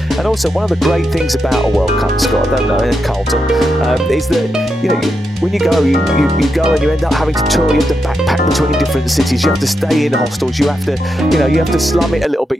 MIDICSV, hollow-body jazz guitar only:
0, 0, Header, 1, 2, 480
1, 0, Start_track
1, 0, Tempo, 350058
1, 636, Time_signature, 4, 2, 24, 8
1, 16794, End_track
2, 0, Start_track
2, 0, Title_t, "Hollow-body jazz guitar"
2, 0, Program_c, 0, 26
2, 1167, Note_on_c, 0, 68, 91
2, 1592, Note_off_c, 0, 68, 0
2, 1649, Note_on_c, 0, 71, 97
2, 2073, Note_off_c, 0, 71, 0
2, 2115, Note_on_c, 0, 68, 88
2, 2575, Note_off_c, 0, 68, 0
2, 2591, Note_on_c, 0, 68, 76
2, 3024, Note_off_c, 0, 68, 0
2, 3080, Note_on_c, 0, 71, 100
2, 3509, Note_off_c, 0, 71, 0
2, 3567, Note_on_c, 0, 68, 83
2, 4277, Note_off_c, 0, 68, 0
2, 4795, Note_on_c, 0, 70, 86
2, 5401, Note_off_c, 0, 70, 0
2, 5483, Note_on_c, 0, 72, 76
2, 6194, Note_off_c, 0, 72, 0
2, 6236, Note_on_c, 0, 75, 107
2, 6402, Note_off_c, 0, 75, 0
2, 6450, Note_on_c, 0, 73, 76
2, 6723, Note_off_c, 0, 73, 0
2, 7688, Note_on_c, 0, 70, 76
2, 8286, Note_off_c, 0, 70, 0
2, 8357, Note_on_c, 0, 73, 72
2, 9070, Note_off_c, 0, 73, 0
2, 9128, Note_on_c, 0, 75, 101
2, 9286, Note_off_c, 0, 75, 0
2, 9338, Note_on_c, 0, 73, 81
2, 9605, Note_off_c, 0, 73, 0
2, 10565, Note_on_c, 0, 71, 95
2, 11162, Note_off_c, 0, 71, 0
2, 11235, Note_on_c, 0, 72, 82
2, 11946, Note_off_c, 0, 72, 0
2, 11980, Note_on_c, 0, 75, 110
2, 12150, Note_off_c, 0, 75, 0
2, 12189, Note_on_c, 0, 73, 91
2, 12362, Note_off_c, 0, 73, 0
2, 15341, Note_on_c, 0, 54, 62
2, 15353, Note_on_c, 0, 60, 58
2, 15360, Note_on_c, 0, 63, 71
2, 15959, Note_off_c, 0, 54, 0
2, 15966, Note_off_c, 0, 60, 0
2, 15969, Note_off_c, 0, 63, 0
2, 16014, Note_on_c, 0, 56, 54
2, 16021, Note_on_c, 0, 59, 62
2, 16025, Note_on_c, 0, 65, 64
2, 16727, Note_off_c, 0, 56, 0
2, 16731, Note_off_c, 0, 59, 0
2, 16733, Note_off_c, 0, 65, 0
2, 16794, End_track
0, 0, End_of_file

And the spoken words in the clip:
And also, one of the great things about a World Cup, Scott, I don't know, and Carlton, um, is that you know you, when you go, you, you you go and you end up having to tour. You have to backpack between different cities. You have to stay in hostels. You have to you know you have to slum it a little bit.